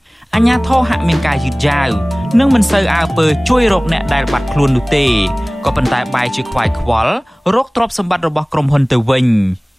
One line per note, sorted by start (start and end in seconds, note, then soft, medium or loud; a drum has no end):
0.33 0.52 D2 loud
0.33 3.46 D3 medium
0.33 3.46 F3 medium
0.33 0.72 F3 medium
0.33 6.61 D4 medium
0.33 0.71 A4 loud
0.33 3.46 E5 medium
0.33 0.50 D6 medium
0.33 closed hi-hat medium
0.53 0.91 D2 loud
0.53 1.52 A3 medium
0.53 0.70 A#5 medium
0.53 closed hi-hat medium
0.73 1.11 F3 medium
0.73 1.68 D5 medium
0.73 closed hi-hat medium
0.92 1.87 D2 loud
0.92 1.91 D4 medium
0.92 1.10 A5 medium
0.92 closed hi-hat medium
1.12 1.51 F3 medium
1.12 snare loud
1.12 clap loud
1.12 closed hi-hat medium
1.32 2.31 E4 medium
1.32 1.69 G5 medium
1.32 closed hi-hat medium
1.52 1.90 F3 medium
1.52 closed hi-hat medium
1.71 2.70 F4 medium
1.71 1.90 C5 medium
1.71 1.88 F5 medium
1.71 closed hi-hat medium
1.91 2.23 D2 loud
1.91 2.30 F3 medium
1.91 2.28 D5 loud
1.91 2.08 D6 medium
1.91 closed hi-hat medium
2.10 3.09 A3 medium
2.10 2.28 A#5 medium
2.10 closed hi-hat medium
2.22 2.38 D3 loud
2.31 2.69 F3 medium
2.31 2.68 C5 medium
2.31 closed hi-hat medium
2.36 2.50 D2 loud
2.50 3.07 D2 loud
2.50 3.48 D4 medium
2.50 2.67 A5 medium
2.50 closed hi-hat medium
2.70 3.09 F3 medium
2.70 snare loud
2.70 clap loud
2.70 closed hi-hat medium
2.77 closed hi-hat medium
2.83 closed hi-hat soft
2.90 3.49 E4 medium
2.90 3.07 F5 medium
2.90 closed hi-hat medium
2.95 closed hi-hat medium
3.01 closed hi-hat medium
3.05 closed hi-hat medium
3.09 3.29 A2 loud
3.09 3.49 F3 medium
3.09 3.26 G5 medium
3.09 closed hi-hat soft
3.16 closed hi-hat medium
3.23 closed hi-hat medium
3.29 3.48 D2 loud
3.29 3.49 F4 medium
3.29 3.46 F5 medium
3.29 closed hi-hat medium
3.49 3.68 G1 loud
3.49 3.88 G3 loud
3.49 6.62 G3 medium
3.49 3.86 A#4 loud
3.49 3.66 G5 loud
3.49 6.62 A5 medium
3.49 6.62 A#5 medium
3.49 closed hi-hat medium
3.69 4.07 G1 loud
3.69 4.08 A3 medium
3.69 3.86 A#5 medium
3.69 closed hi-hat medium
3.89 4.27 G3 medium
3.89 4.83 E5 medium
3.89 closed hi-hat medium
4.08 5.03 G1 loud
4.08 5.07 A#3 medium
4.08 4.25 A5 medium
4.08 closed hi-hat medium
4.28 4.67 G3 medium
4.28 snare loud
4.28 clap loud
4.28 closed hi-hat medium
4.47 5.46 D4 medium
4.47 4.85 G5 medium
4.47 closed hi-hat medium
4.68 5.06 G3 medium
4.68 closed hi-hat medium
4.87 5.86 G4 medium
4.87 5.06 D5 medium
4.87 5.04 F5 medium
4.87 closed hi-hat medium
5.07 5.39 G1 loud
5.07 5.46 G3 medium
5.07 5.44 E5 loud
5.07 5.24 D6 loud
5.07 closed hi-hat medium
5.27 5.66 A3 medium
5.27 5.44 A#5 medium
5.27 closed hi-hat medium
5.27 open hi-hat medium
5.37 5.46 A#1 loud
5.37 closed hi-hat soft
5.47 5.85 G3 medium
5.47 5.84 D5 medium
5.47 closed hi-hat medium
5.66 5.85 G1 loud
5.66 6.64 A#3 medium
5.66 5.83 A5 medium
5.66 closed hi-hat medium
5.86 6.25 G3 medium
5.86 6.23 G5 loud
5.86 snare loud
5.86 clap loud
5.86 closed hi-hat medium
6.06 6.64 D4 medium
6.06 closed hi-hat medium
6.12 closed hi-hat medium
6.19 closed hi-hat medium
6.25 6.65 G3 medium
6.25 6.42 A5 medium
6.25 closed hi-hat medium
6.45 6.65 G4 medium
6.45 6.62 A#5 medium
6.45 closed hi-hat soft
6.52 closed hi-hat medium
6.58 closed hi-hat medium
6.65 7.02 D2 loud
6.65 6.83 D3 medium
6.65 6.83 F3 medium
6.65 6.83 A3 medium
6.65 6.83 D4 medium
6.65 6.83 E4 medium
6.65 6.83 F4 medium
6.65 6.83 D5 medium
6.65 6.83 E5 medium
6.65 6.83 A5 medium
6.65 kick loud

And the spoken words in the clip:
អញ្ញាធរហាក់មានការយឺតយ៉ាវនិងមិនសូវអើពើជួយរកអ្នកដែលបាត់ខ្លួននោះទេក៏ប៉ុន្តែបែរជាខ្វាយខ្វល់រកទ្រព្យសម្បត្តិរបស់ក្រុមហ៊ុនទៅវិញ